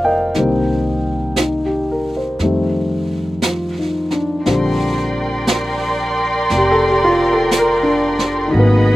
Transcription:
Already playing: F1 D3 F3 G3 A#3 C4 F4 C5 D5 E5 F5
0.05 A#4 D#5 G5
0.34 C2 D#3 G3 A#3, brush sweep, snare
0.39 C4
1.36 D#4, brush sweep, snare, hi-hat pedal
1.66 G4
1.91 A#4
2.17 C5
2.39 F2 D#3 G3 A3 C4, brush sweep, snare
3.42 F4, brush sweep, snare, hi-hat pedal
3.79 D#4
4.11 D4, snare
4.45 A#1 D3 F3 G3 C4 A#4 D5 G5 C6, brush sweep, snare
5.47 brush sweep, snare, hi-hat pedal
6.50 F1, brush sweep, snare
6.57 G4
6.71 A4
6.90 G4
7.04 F4
7.33 A4
7.51 brush sweep, snare, hi-hat pedal
7.59 A#4
7.83 D4
8.19 snare
8.48 D#3 G#4
8.52 G#1 F#3 A#3 D#5 F#5 B5, brush sweep
8.59 B3

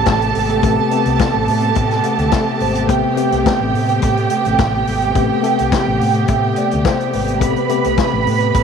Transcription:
Already playing: C3 A3 B3 G4 A4 A5
0.06 A1, kick, snare, closed hi-hat
0.22 closed hi-hat
0.35 G#1, open hi-hat
0.49 closed hi-hat
0.63 A1 C3 A3 B3 G4, kick, closed hi-hat
0.91 C3 A3 B3 G4, closed hi-hat
1.05 C2, closed hi-hat
1.19 kick, snare, closed hi-hat
1.35 A1
1.48 A2, open hi-hat
1.62 closed hi-hat
1.75 A2, kick, closed hi-hat
1.91 snare, closed hi-hat
2.03 F#5, closed hi-hat
2.18 D2, closed hi-hat
2.31 E5, kick, snare, closed hi-hat
2.60 G#1 C5, open hi-hat
2.75 closed hi-hat
2.88 A1 C3 A3 B3 G4 G5, kick, closed hi-hat
3.16 C3 A3 B3 G4, closed hi-hat
3.32 C2, closed hi-hat
3.46 kick, snare, closed hi-hat
3.61 A1
3.74 A2, open hi-hat
3.89 closed hi-hat
4.02 A2, kick, closed hi-hat
4.17 closed hi-hat
4.30 closed hi-hat
4.45 A1, closed hi-hat
4.58 A1, kick, snare, closed hi-hat
4.87 G#1, open hi-hat
5.02 closed hi-hat
5.15 A1 C3 A3 B3 G4, kick, closed hi-hat
5.43 C3 A3 B3 A4, closed hi-hat
5.59 C2, closed hi-hat
5.72 kick, snare, closed hi-hat
5.87 A1
5.99 A2 F#5, open hi-hat
6.14 closed hi-hat
6.28 A2 E5, kick, closed hi-hat
6.56 D5, closed hi-hat
6.71 D2, closed hi-hat
6.85 C5, kick, snare, closed hi-hat
7.00 closed hi-hat
7.13 G#1 B4, open hi-hat
7.27 closed hi-hat
7.40 A1 C3 A3 B3 G4 B4 B5, kick, closed hi-hat
7.56 closed hi-hat
7.69 C3 A3 B3 G4, closed hi-hat
7.84 C2, closed hi-hat
7.97 kick, snare, closed hi-hat
8.13 A1
8.27 A2, open hi-hat
8.41 closed hi-hat
8.54 A2, kick, closed hi-hat

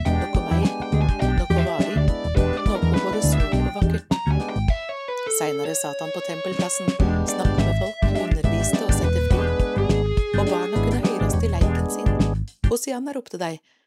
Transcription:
0.05 E1 G#3 B3 D4 G4 G5, closed hi-hat
0.22 closed hi-hat
0.34 G#3 B3 D4 G4, muted fingered electric bass stroke, kick, closed hi-hat
0.51 E2 E4, muted clean electric guitar stroke, closed hi-hat
0.63 G#5, muted clean electric guitar stroke, snare
0.79 G5, muted clean electric guitar stroke, muted fingered electric bass stroke, closed hi-hat
0.92 D2 G#3 D4 G#4, closed hi-hat
1.01 G#5
1.09 G#3 D4 G4, kick, closed hi-hat
1.20 B1 G#3 D4 G4 G5, snare, closed hi-hat
1.38 muted clean electric guitar stroke, kick, closed hi-hat
1.50 E2 G#3 D4 G4, closed hi-hat
1.59 E5
1.66 muted clean electric guitar stroke, closed hi-hat
1.78 G#3 D4 G4, muted fingered electric bass stroke, snare
1.96 D2 D5
2.08 G#3 B3 D4 E4, muted clean electric guitar stroke, kick, closed hi-hat
2.23 D#1, muted clean electric guitar stroke, closed hi-hat
2.35 E1 G#3 B3 D4 G4 B4, kick, closed hi-hat
2.53 D5, closed hi-hat
2.66 G#3 B3 D4 E4, muted fingered electric bass stroke, kick, closed hi-hat
2.75 A#4
2.81 E2, muted clean electric guitar stroke, closed hi-hat
2.94 B4, muted clean electric guitar stroke, snare
3.11 D5, muted fingered electric bass stroke, muted clean electric guitar stroke, closed hi-hat
3.22 D2 G#3 D4 G#4, closed hi-hat
3.32 E5
3.40 G#3 D4 G4, kick, closed hi-hat
3.52 B1 G#3 D4 G4 G5, snare, closed hi-hat
3.68 muted clean electric guitar stroke
3.81 E2 G#3 D4 G4, kick, closed hi-hat
3.98 muted clean electric guitar stroke, closed hi-hat
4.10 A#5, muted clean electric guitar stroke, muted fingered electric bass stroke, snare
4.26 D2 G#3 D4 G4, closed hi-hat
4.31 G#5
4.39 G#3 B3 D4 G4, muted clean electric guitar stroke, snare, closed hi-hat
4.49 G5
4.55 G#1, muted clean electric guitar stroke, closed hi-hat
4.68 E5, kick, crash
4.89 C#5
5.08 B4
5.27 A4
5.65 C#5
6.59 snare
6.88 snare
6.99 E1 G#3 B3 D4 G4, kick, crash
7.15 muted clean electric guitar stroke
7.29 D5, muted clean electric guitar stroke, closed hi-hat
7.45 G1 G#3 D4 G4, kick, closed hi-hat
7.57 G#1 E5, muted clean electric guitar stroke, snare
7.74 muted clean electric guitar stroke
7.86 closed hi-hat
8.02 G1 G#3 D4 G4, kick, closed hi-hat
8.15 G#3 D4 G4 E5, snare, closed hi-hat
8.31 kick
8.44 G#1 G#3 B3 D4 G4 E5, muted clean electric guitar stroke, kick, closed hi-hat
8.60 G#3 D4 G4, closed hi-hat
8.73 G#3 B3 D4 G4 D5, muted clean electric guitar stroke, snare
8.89 G#1 G#3 D4 G4, kick
9.02 E1 B4, muted clean electric guitar stroke, snare, closed hi-hat
9.18 D#1, muted clean electric guitar stroke, closed hi-hat
9.30 E1 G#3 B3 D4 G4 B4, kick, closed hi-hat
9.38 G#4
9.47 muted clean electric guitar stroke, closed hi-hat
9.59 muted clean electric guitar stroke, kick, closed hi-hat
9.76 G1 G#3 D4 G4 G#4, closed hi-hat
9.89 G#1, muted clean electric guitar stroke, snare
10.05 muted clean electric guitar stroke
10.17 kick, closed hi-hat
10.33 G1 G#3 D4 G4, closed hi-hat
10.46 G#3 D4 G4, snare, closed hi-hat
10.62 closed hi-hat
10.74 G#1 G#3 B3 D4 E4, muted clean electric guitar stroke, closed hi-hat
10.91 G#3 D4 G4, closed hi-hat
11.03 G#3 B3 D4 G4 G#4, snare
11.19 G#1 G#3 D4 G4
11.32 E1 C#5, muted clean electric guitar stroke, closed hi-hat
11.48 D#1, muted clean electric guitar stroke, closed hi-hat
11.61 E1 G#3 B3 D4 G4 G#4, kick, closed hi-hat
11.77 muted clean electric guitar stroke, closed hi-hat
11.90 muted clean electric guitar stroke, closed hi-hat
12.06 G1 G#3 D4 G4, kick, closed hi-hat
12.18 G#1, muted clean electric guitar stroke, snare
12.35 muted clean electric guitar stroke, closed hi-hat
12.48 closed hi-hat
12.64 G1 G#3 D4 G4, kick, closed hi-hat

